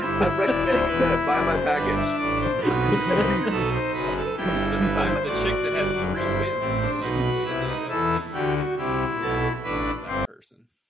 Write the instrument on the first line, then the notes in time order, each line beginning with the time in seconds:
pipe organ
0.01 G1 G2 E4 E5
0.44 E1 E2 D5
0.65 D1 D2 C5
0.87 E1 E2 B4
1.30 F#1 F#2 D5
1.52 C5
1.75 G1 G2 D4 B4
1.96 E5
2.18 A1 A2 D5
2.41 C5
2.61 B1 B2 D#4 B4
3.05 C2 C3
3.50 B1 B2 A4
3.72 C5
3.94 F#1 F#2 B4
4.16 A4
4.37 G1 G2 E4 G4
4.82 B4
5.03 C5
5.26 A1 A2 F#4 D5
5.71 G1 G2
5.93 F#1 F#2
6.15 G1 G2 E4 C5
6.59 A1 A2 C4
6.81 D4
7.01 B1 B2 D#4 B4
7.24 F#4
7.45 C2 C3 E4
7.67 D#4
7.89 E2 E3 E4 A4
8.33 D2 D3 F#4 G4
8.56 F#4
8.78 C2 C3 E4 G4
9.21 B1 B2 A4
9.64 A1 A2 D4 B4
10.07 G1 G2 C4 C5